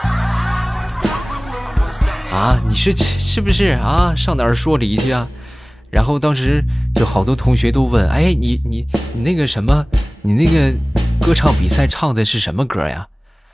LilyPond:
<<
  \new Staff \with { instrumentName = "Fingered electric bass" } { \clef bass \time 4/4 \key ces \lydian \tempo 4 = 60 bes,,2~ bes,,8 bes,,8 ges,,8 bes,,8 | ces,2~ ces,8 ces,4 ces,8 | des,2~ des,8 des,8 bes,,8 des,8 | }
  \new DrumStaff \with { instrumentName = "Drums" } \drummode { \time 4/4 hh8 hh8 <hh sn>8 hh16 bd16 <hh bd>8 <hh bd>8 <hh sn>8 <hh bd>8 | <hh bd>8 hh8 <hh sn>8 hh8 <hh bd>8 hh8 <hh sn>8 hh8 | hh8 hh8 <hh sn>8 hh16 bd16 <bd sn>8 sn8 sn16 sn16 sn16 sn16 | }
>>